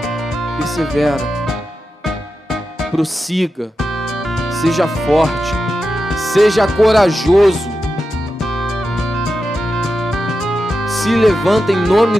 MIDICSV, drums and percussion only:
0, 0, Header, 1, 2, 480
1, 0, Start_track
1, 0, Tempo, 576923
1, 1232, Time_signature, 4, 2, 24, 8
1, 10125, End_track
2, 0, Start_track
2, 0, Title_t, "Drums"
2, 22, Note_on_c, 9, 70, 88
2, 25, Note_on_c, 9, 37, 75
2, 25, Note_on_c, 9, 42, 51
2, 31, Note_on_c, 9, 68, 66
2, 105, Note_off_c, 9, 70, 0
2, 108, Note_off_c, 9, 37, 0
2, 108, Note_off_c, 9, 42, 0
2, 114, Note_off_c, 9, 68, 0
2, 149, Note_on_c, 9, 70, 29
2, 152, Note_on_c, 9, 42, 44
2, 232, Note_off_c, 9, 70, 0
2, 235, Note_off_c, 9, 42, 0
2, 260, Note_on_c, 9, 70, 76
2, 265, Note_on_c, 9, 42, 44
2, 266, Note_on_c, 9, 36, 80
2, 343, Note_off_c, 9, 70, 0
2, 349, Note_off_c, 9, 36, 0
2, 349, Note_off_c, 9, 42, 0
2, 507, Note_on_c, 9, 70, 96
2, 509, Note_on_c, 9, 37, 72
2, 509, Note_on_c, 9, 42, 49
2, 509, Note_on_c, 9, 68, 63
2, 590, Note_off_c, 9, 70, 0
2, 592, Note_off_c, 9, 68, 0
2, 593, Note_off_c, 9, 37, 0
2, 593, Note_off_c, 9, 42, 0
2, 639, Note_on_c, 9, 42, 51
2, 722, Note_off_c, 9, 42, 0
2, 749, Note_on_c, 9, 36, 61
2, 749, Note_on_c, 9, 70, 73
2, 752, Note_on_c, 9, 42, 48
2, 832, Note_off_c, 9, 36, 0
2, 832, Note_off_c, 9, 70, 0
2, 835, Note_off_c, 9, 42, 0
2, 880, Note_on_c, 9, 37, 66
2, 883, Note_on_c, 9, 68, 65
2, 963, Note_off_c, 9, 37, 0
2, 966, Note_off_c, 9, 68, 0
2, 981, Note_on_c, 9, 70, 97
2, 994, Note_on_c, 9, 42, 49
2, 1065, Note_off_c, 9, 70, 0
2, 1077, Note_off_c, 9, 42, 0
2, 1120, Note_on_c, 9, 70, 26
2, 1122, Note_on_c, 9, 42, 51
2, 1203, Note_off_c, 9, 70, 0
2, 1205, Note_off_c, 9, 42, 0
2, 1232, Note_on_c, 9, 36, 68
2, 1233, Note_on_c, 9, 38, 71
2, 1236, Note_on_c, 9, 70, 87
2, 1240, Note_on_c, 9, 68, 87
2, 1315, Note_off_c, 9, 36, 0
2, 1316, Note_off_c, 9, 38, 0
2, 1319, Note_off_c, 9, 70, 0
2, 1323, Note_off_c, 9, 68, 0
2, 1710, Note_on_c, 9, 38, 72
2, 1712, Note_on_c, 9, 70, 92
2, 1715, Note_on_c, 9, 36, 71
2, 1723, Note_on_c, 9, 68, 90
2, 1793, Note_off_c, 9, 38, 0
2, 1796, Note_off_c, 9, 70, 0
2, 1798, Note_off_c, 9, 36, 0
2, 1806, Note_off_c, 9, 68, 0
2, 2080, Note_on_c, 9, 38, 71
2, 2083, Note_on_c, 9, 36, 70
2, 2083, Note_on_c, 9, 70, 92
2, 2085, Note_on_c, 9, 68, 89
2, 2163, Note_off_c, 9, 38, 0
2, 2166, Note_off_c, 9, 36, 0
2, 2166, Note_off_c, 9, 70, 0
2, 2168, Note_off_c, 9, 68, 0
2, 2322, Note_on_c, 9, 70, 97
2, 2324, Note_on_c, 9, 38, 70
2, 2325, Note_on_c, 9, 68, 90
2, 2326, Note_on_c, 9, 36, 72
2, 2405, Note_off_c, 9, 70, 0
2, 2407, Note_off_c, 9, 38, 0
2, 2408, Note_off_c, 9, 68, 0
2, 2409, Note_off_c, 9, 36, 0
2, 3155, Note_on_c, 9, 70, 72
2, 3162, Note_on_c, 9, 36, 96
2, 3162, Note_on_c, 9, 38, 81
2, 3238, Note_off_c, 9, 70, 0
2, 3245, Note_off_c, 9, 36, 0
2, 3245, Note_off_c, 9, 38, 0
2, 3393, Note_on_c, 9, 70, 105
2, 3476, Note_off_c, 9, 70, 0
2, 3523, Note_on_c, 9, 70, 30
2, 3606, Note_off_c, 9, 70, 0
2, 3634, Note_on_c, 9, 70, 84
2, 3643, Note_on_c, 9, 36, 91
2, 3644, Note_on_c, 9, 38, 71
2, 3717, Note_off_c, 9, 70, 0
2, 3726, Note_off_c, 9, 36, 0
2, 3727, Note_off_c, 9, 38, 0
2, 3874, Note_on_c, 9, 70, 100
2, 3881, Note_on_c, 9, 38, 78
2, 3957, Note_off_c, 9, 70, 0
2, 3965, Note_off_c, 9, 38, 0
2, 4013, Note_on_c, 9, 38, 27
2, 4096, Note_off_c, 9, 38, 0
2, 4115, Note_on_c, 9, 70, 83
2, 4123, Note_on_c, 9, 36, 91
2, 4199, Note_off_c, 9, 70, 0
2, 4206, Note_off_c, 9, 36, 0
2, 4359, Note_on_c, 9, 70, 100
2, 4365, Note_on_c, 9, 38, 84
2, 4442, Note_off_c, 9, 70, 0
2, 4449, Note_off_c, 9, 38, 0
2, 4484, Note_on_c, 9, 70, 29
2, 4491, Note_on_c, 9, 38, 30
2, 4567, Note_off_c, 9, 70, 0
2, 4574, Note_off_c, 9, 38, 0
2, 4597, Note_on_c, 9, 70, 73
2, 4600, Note_on_c, 9, 36, 100
2, 4680, Note_off_c, 9, 70, 0
2, 4683, Note_off_c, 9, 36, 0
2, 4726, Note_on_c, 9, 38, 75
2, 4809, Note_off_c, 9, 38, 0
2, 4840, Note_on_c, 9, 70, 98
2, 4923, Note_off_c, 9, 70, 0
2, 4961, Note_on_c, 9, 70, 30
2, 5044, Note_off_c, 9, 70, 0
2, 5079, Note_on_c, 9, 38, 78
2, 5079, Note_on_c, 9, 70, 81
2, 5081, Note_on_c, 9, 36, 99
2, 5162, Note_off_c, 9, 38, 0
2, 5162, Note_off_c, 9, 70, 0
2, 5164, Note_off_c, 9, 36, 0
2, 5311, Note_on_c, 9, 70, 104
2, 5394, Note_off_c, 9, 70, 0
2, 5437, Note_on_c, 9, 70, 31
2, 5448, Note_on_c, 9, 38, 30
2, 5520, Note_off_c, 9, 70, 0
2, 5531, Note_off_c, 9, 38, 0
2, 5556, Note_on_c, 9, 70, 78
2, 5562, Note_on_c, 9, 36, 94
2, 5564, Note_on_c, 9, 38, 74
2, 5639, Note_off_c, 9, 70, 0
2, 5645, Note_off_c, 9, 36, 0
2, 5647, Note_off_c, 9, 38, 0
2, 5791, Note_on_c, 9, 70, 91
2, 5806, Note_on_c, 9, 38, 81
2, 5874, Note_off_c, 9, 70, 0
2, 5889, Note_off_c, 9, 38, 0
2, 5935, Note_on_c, 9, 38, 28
2, 6019, Note_off_c, 9, 38, 0
2, 6033, Note_on_c, 9, 70, 78
2, 6041, Note_on_c, 9, 36, 92
2, 6116, Note_off_c, 9, 70, 0
2, 6124, Note_off_c, 9, 36, 0
2, 6270, Note_on_c, 9, 70, 104
2, 6280, Note_on_c, 9, 38, 75
2, 6353, Note_off_c, 9, 70, 0
2, 6363, Note_off_c, 9, 38, 0
2, 6402, Note_on_c, 9, 70, 28
2, 6410, Note_on_c, 9, 38, 30
2, 6486, Note_off_c, 9, 70, 0
2, 6493, Note_off_c, 9, 38, 0
2, 6510, Note_on_c, 9, 70, 74
2, 6517, Note_on_c, 9, 36, 97
2, 6594, Note_off_c, 9, 70, 0
2, 6601, Note_off_c, 9, 36, 0
2, 6641, Note_on_c, 9, 38, 84
2, 6724, Note_off_c, 9, 38, 0
2, 6744, Note_on_c, 9, 70, 95
2, 6827, Note_off_c, 9, 70, 0
2, 6874, Note_on_c, 9, 70, 29
2, 6957, Note_off_c, 9, 70, 0
2, 6984, Note_on_c, 9, 70, 74
2, 6994, Note_on_c, 9, 36, 101
2, 6994, Note_on_c, 9, 38, 83
2, 7068, Note_off_c, 9, 70, 0
2, 7077, Note_off_c, 9, 36, 0
2, 7077, Note_off_c, 9, 38, 0
2, 7230, Note_on_c, 9, 70, 100
2, 7313, Note_off_c, 9, 70, 0
2, 7356, Note_on_c, 9, 70, 27
2, 7439, Note_off_c, 9, 70, 0
2, 7466, Note_on_c, 9, 70, 73
2, 7474, Note_on_c, 9, 36, 92
2, 7477, Note_on_c, 9, 38, 75
2, 7549, Note_off_c, 9, 70, 0
2, 7557, Note_off_c, 9, 36, 0
2, 7560, Note_off_c, 9, 38, 0
2, 7701, Note_on_c, 9, 70, 86
2, 7712, Note_on_c, 9, 38, 80
2, 7784, Note_off_c, 9, 70, 0
2, 7795, Note_off_c, 9, 38, 0
2, 7837, Note_on_c, 9, 38, 29
2, 7920, Note_off_c, 9, 38, 0
2, 7940, Note_on_c, 9, 70, 71
2, 7950, Note_on_c, 9, 36, 91
2, 8023, Note_off_c, 9, 70, 0
2, 8034, Note_off_c, 9, 36, 0
2, 8180, Note_on_c, 9, 70, 100
2, 8192, Note_on_c, 9, 38, 79
2, 8264, Note_off_c, 9, 70, 0
2, 8275, Note_off_c, 9, 38, 0
2, 8305, Note_on_c, 9, 70, 28
2, 8388, Note_off_c, 9, 70, 0
2, 8417, Note_on_c, 9, 70, 73
2, 8428, Note_on_c, 9, 36, 99
2, 8501, Note_off_c, 9, 70, 0
2, 8512, Note_off_c, 9, 36, 0
2, 8556, Note_on_c, 9, 38, 78
2, 8639, Note_off_c, 9, 38, 0
2, 8656, Note_on_c, 9, 70, 100
2, 8739, Note_off_c, 9, 70, 0
2, 8782, Note_on_c, 9, 70, 29
2, 8865, Note_off_c, 9, 70, 0
2, 8895, Note_on_c, 9, 70, 77
2, 8905, Note_on_c, 9, 38, 78
2, 8907, Note_on_c, 9, 36, 101
2, 8978, Note_off_c, 9, 70, 0
2, 8988, Note_off_c, 9, 38, 0
2, 8990, Note_off_c, 9, 36, 0
2, 9128, Note_on_c, 9, 70, 108
2, 9211, Note_off_c, 9, 70, 0
2, 9257, Note_on_c, 9, 70, 28
2, 9274, Note_on_c, 9, 38, 31
2, 9341, Note_off_c, 9, 70, 0
2, 9357, Note_off_c, 9, 38, 0
2, 9377, Note_on_c, 9, 70, 75
2, 9385, Note_on_c, 9, 38, 70
2, 9387, Note_on_c, 9, 36, 93
2, 9460, Note_off_c, 9, 70, 0
2, 9468, Note_off_c, 9, 38, 0
2, 9470, Note_off_c, 9, 36, 0
2, 9616, Note_on_c, 9, 70, 91
2, 9622, Note_on_c, 9, 38, 83
2, 9699, Note_off_c, 9, 70, 0
2, 9706, Note_off_c, 9, 38, 0
2, 9748, Note_on_c, 9, 70, 31
2, 9831, Note_off_c, 9, 70, 0
2, 9861, Note_on_c, 9, 70, 79
2, 9863, Note_on_c, 9, 36, 86
2, 9945, Note_off_c, 9, 70, 0
2, 9946, Note_off_c, 9, 36, 0
2, 10125, End_track
0, 0, End_of_file